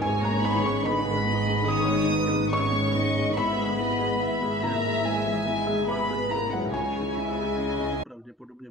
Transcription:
0.01 double bass section G#1, felt piano G#2 G#5, cello section G#2, french horn section G#3, viola section B3 D#4, violin section C#5 G#5
0.22 felt piano G#3 A#5, viola section G#3 B3, french horn section A#3, violin section A#5
0.42 french horn section B3, viola section B3 D#4, felt piano D#4 B5, violin section B5
0.62 viola section G#3 B3, french horn section C#4, felt piano G#4 C#6, violin section C#6
0.83 french horn section B3, viola section B3 D#4, violin section B4 B5, felt piano D#5 B5
1.04 viola section G#3 B3, felt piano G#4
1.26 viola section B3 D#4, felt piano D#4, violin section D#5
1.47 felt piano G#3, viola section G#3 B3
1.67 felt piano D#3 D#6, viola section B3 D#4, french horn section D#4, violin section C#5 D#6
1.88 viola section G#3 B3, felt piano G#3
2.09 viola section B3 D#4, felt piano D#4, violin section B4
2.30 viola section G#3 B3, felt piano G#4
2.51 viola section B3 D#4, french horn section C#4, violin section C#5 C#6, felt piano D#5 C#6
2.73 viola section G#3 B3, felt piano G#4
2.93 viola section B3 D#4, felt piano D#4, violin section D#5
3.15 viola section G#3 B3, felt piano G#3
3.35 double bass section G#1, cello section G#2, felt piano G#2 B5, viola section B3 E4, french horn section B3, violin section E5 B5
3.57 viola section G#3 G#4, felt piano G#3
3.78 viola section B3 E4, felt piano E4, violin section D#5
4.00 viola section G#3 G#4, felt piano G#4
4.21 viola section B3 E4, violin section E5, felt piano E5
4.41 viola section G#3 G#4, felt piano G#4
4.62 french horn section A#3, viola section B3 E4, felt piano E4 A#5, violin section A#5
4.82 viola section G#3 G#4, felt piano G#3
5.03 felt piano G#2 G#5, french horn section G#3, viola section B3 E4, violin section G#5
5.25 felt piano E3, viola section G#3 G#4
5.46 viola section B3 E4, felt piano E4
5.67 viola section G#3 G#4, felt piano G#4
5.88 viola section B3 E4, french horn section B3, violin section B4 B5, felt piano E5 B5
6.09 viola section G#3 G#4, felt piano G#4
6.31 french horn section A#3, viola section B3 E4, felt piano E4 A#5, violin section A#5
6.52 french horn section F#3, felt piano G#3 F#5, viola section G#3 G#4, violin section F#5
6.72 double bass section C#2, felt piano C#2 G#5, cello section C#3, viola section G#3 E4, french horn section G#3, violin section C#5 G#5
6.95 felt piano G#3
7.16 felt piano E4, violin section E5
7.38 felt piano G#4
7.58 felt piano E4, violin section D#5
7.81 felt piano G#4

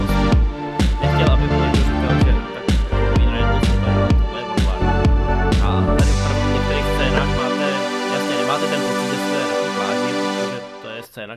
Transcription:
Already playing: string section A#3 D4 G4, sub drop
0.09 analog synth bass G1, supersaw synth G3 A#3 D4 A#4 D5
0.32 string section D3 D4 F4 A4 A5, kick
0.80 kick, snare
1.03 analog synth bass D2, supersaw synth F3 A3 D4 A4 F5
1.27 analog synth bass D2, kick
1.39 analog synth bass D2, supersaw synth F3 A3 D4 A4 D5
1.50 analog synth bass D2, supersaw synth F3 A3 D4 A4 F5
1.74 analog synth bass D2, supersaw synth F3 A3 D4 A4 F5, kick, snare
1.86 analog synth bass D2, supersaw synth F3 A3 D4 A4 G5
2.09 analog synth bass D2, supersaw synth F3 A3 D4 A4 G5
2.21 analog synth bass G1, supersaw synth G3 A#3 D4 A#4 D5, string section G4 A#4 D5, kick
2.69 kick, snare
2.92 analog synth bass G1, supersaw synth G3 A#3 D4 A#4 C5
3.16 kick
3.39 analog synth bass G1, supersaw synth G3 A#3 D4 A#4 F5
3.63 analog synth bass G2, supersaw synth G3 A#3 D4 A#4 D5, kick, snare
3.87 analog synth bass G1, supersaw synth G3 A#3 D4 A#4 D5
4.10 string section F#3 F#4 A4 A5, kick
4.57 kick, snare
4.81 analog synth bass F#1, supersaw synth F#3 A3 D4 A4 F#5
5.05 analog synth bass F#1, supersaw synth F#3 A3 D4 A4 D5, kick
5.17 analog synth bass F#1, supersaw synth F#3 A3 D4 A4 D5
5.28 analog synth bass F#1, supersaw synth F#3 A3 D4 A4 F#5
5.52 analog synth bass F#1, supersaw synth A3, kick, snare
5.64 analog synth bass F#2, supersaw synth F#3 A3 D4 A4 D5
5.87 analog synth bass F#1, supersaw synth F#3 A3 D4 A4 D5
5.99 analog synth bass G1, supersaw synth G3 B3 D4 B4 D5, string section G4 B4 D5, kick, crash
7.17 cross-stick

